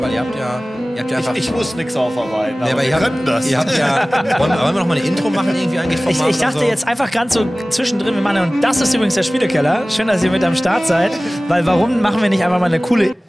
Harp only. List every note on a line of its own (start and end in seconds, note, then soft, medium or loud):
0.00 0.82 C5 medium
0.00 1.15 D5 medium
0.00 0.78 E5 medium
0.27 1.47 A4 medium
0.76 1.06 B4 medium
1.00 1.29 C5 medium
1.23 1.71 B4 medium
1.47 3.67 A4 medium
1.71 2.02 B4 medium
1.96 2.44 C5 medium
2.20 3.93 E5 medium
2.45 2.75 C5 medium
2.69 3.00 B4 medium
2.94 3.96 C5 medium
3.90 4.62 B4 medium
4.40 6.59 A4 medium
4.63 4.92 B4 medium
4.86 5.36 C5 medium
5.12 6.97 D5 medium
5.36 5.67 C5 medium
5.61 5.91 B4 medium
5.85 7.36 C5 medium
7.30 7.78 B4 medium
7.54 9.72 A4 medium
7.78 8.08 B4 medium
8.02 8.76 C5 medium
8.27 9.99 E5 medium
8.51 10.35 D5 medium
8.76 9.06 C5 medium
9.00 9.30 B4 medium
9.24 10.20 C5 medium
9.72 11.92 A4 medium
10.20 11.66 C5 medium
10.45 11.17 D5 medium
10.69 10.93 E5 medium
10.94 12.66 E5 medium
11.17 11.41 D5 medium
11.41 13.13 D5 medium
11.66 11.96 C5 medium
11.90 12.63 B4 medium
12.15 12.39 A4 medium
12.39 13.13 A4 medium
12.64 12.93 B4 medium
12.87 13.13 C5 medium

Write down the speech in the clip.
weil ihr habt ja, ihr habt ja Ich, einfach... ich muss nichts aufarbeiten, aber, Nee, aber wir ihr habt, könnten das. Ihr habt ja, wollen, wir- wollen wir noch mal eine Intro machen irgendwie eigentlich vom Ich, ich dachte oder so? jetzt einfach ganz so zwischendrin, wir machen, und das ist übrigens der Spielekeller. Schön, dass ihr mit am Start seid. Weil warum machen wir nicht einfach mal eine coole,